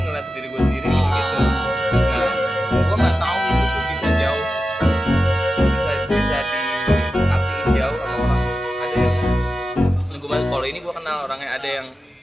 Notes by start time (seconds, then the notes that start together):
Already playing: E5
0.57 C#2 C#3 F#3 A#3 C#4 F#4
0.84 F#1 C#3 F#3 A#3 C#4 F#4
1.11 A#4 C#5 F#5
1.37 C#2 C#3 F#3 A#3 C#4 F#4
1.91 B1 B2 F#3 B3 D#4 F#4
2.70 F#1 B2 F#3 B3 D#4 F#4
2.97 E2 B2 E3 G3 B3 E4 B4 E5 G5
3.24 E5 G5 B5
3.49 B1 B2 E3 G3 B3 E4
3.77 D2
4.02 E2 E3 A3 C#4 E4 C#5 E5 A5
4.79 E2 E3 A3 C#4 E4 A#4 C#5 F#5
5.05 F#1 C#3 F#3 A#3 C#4 F#4
5.57 C#2 C#3 F#3 A#3 C#4 F#4
5.84 F#1
6.09 G#1 D#3 G#3 B3 D#4 G#4 B4 D#5 G#5
6.87 D#2 D#3 G#3 B3 D#4 G#4
7.13 F#1 C#3 F#3 A#3 C#4 F#4 A#4 C#5 F#5
7.65 C#2 C#3 F#3 A#3 C#4 F#4
7.91 A1 B4 D#5
7.97 C#5 E5
8.04 F#4 B4 D#5
8.17 B1 B2 F#3 B3 D#4 F#4
8.96 F#1 B2 F#3 B3 D#4 F#4
9.22 B1 B2 F#3 B3 D#4 F#4
9.75 F#1 C#3 E3 A#3 C#4 F#4
10.30 B1 B2 F#3 B3 D#4 F#4 B4